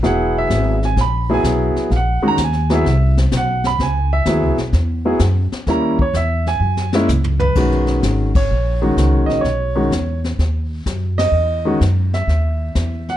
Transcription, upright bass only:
X:1
M:4/4
L:1/8
Q:"Swing" 1/4=127
K:F#mix
V:1 name="Upright bass" clef=bass
E,,,2 G,,,2 A,,,2 B,,, z | A,,, z D,,2 =C,,2 B,,,2 | C,,2 (3D,, C,, B,,, E,,2 F,, z | D,,2 E,,2 F,,2 C,,2 |
[K:B] B,,,2 G,,,2 A,,,2 (3C,, B,,, A,,, | B,,,2 E,,2 D,,2 F,,2 | E,,2 F,,2 D,,2 E,,2 |]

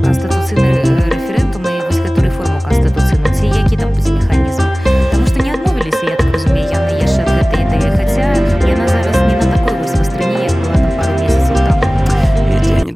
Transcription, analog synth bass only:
X:1
M:4/4
L:1/8
Q:"Swing 16ths" 1/4=112
K:Cmix
V:1 name="Analog synth bass" clef=bass
C,, z C,, C,, z G,,, z2 | C,, z C,, C,, G,,,4 | C,, z C,, C,, z3 C,, | C,, z C,, C,, G,,,4 |
C,, z C,, C,, z G,,, z2 | C,, z C,, C,, G,,,4 |]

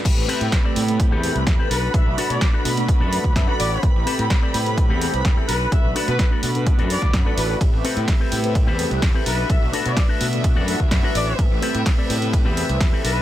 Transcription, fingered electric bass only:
X:1
M:4/4
L:1/16
Q:1/4=127
K:Ador
V:1 name="Fingered electric bass" clef=bass
A,,, A,,, z A,, z2 A,,3 E,, z C,, E,, z B,,, z | B,,, B,,, z B,, z2 B,,3 F,, z D,, F,, z A,,, z | A,,, A,,, z A,, z2 A,,3 E,, z C,, E,, z B,,, z | B,,, B,,, z B,, z2 B,,3 F,, z D,, F,, z A,,, z |
A,,, A,,, z A,, z2 A,,3 E,, z C,, E,, z B,,, z | B,,, B,,, z B,, z2 B,,3 F,, z D,, F,, z A,,, z | A,,, A,,, z A,, z2 A,,3 E,, z C,, E,, z B,,, z |]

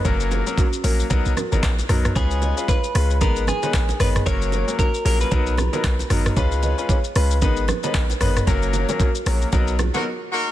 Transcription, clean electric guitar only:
X:1
M:4/4
L:1/16
Q:"Swing 16ths" 1/4=114
K:Dbmix
V:1 name="Clean electric guitar"
z16 | A4 c4 B2 A4 c2 | d4 B2 B c6- c z2 | z16 |
z16 |]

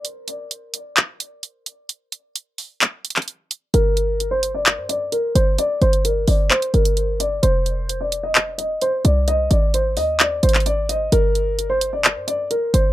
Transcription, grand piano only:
X:1
M:4/4
L:1/16
Q:1/4=130
K:Gphr
V:1 name="Grand piano"
z16 | z16 | B4- B c2 d3 d2 B2 c2 | d2 c2 B2 d2 c2 B4 d2 |
c4- c d2 e3 e2 c2 d2 | e2 d2 c2 e2 d2 c2 d2 e2 | B4- B c2 d3 d2 B2 c2 |]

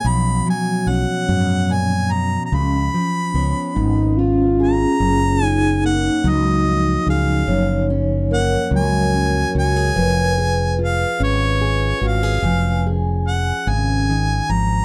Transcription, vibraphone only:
X:1
M:6/8
L:1/16
Q:3/8=48
K:F#
V:1 name="Vibraphone"
E,12- | E, C6- C C E G2- | G2 D6 E,4 | c4 A8 |
B12 | g12 |]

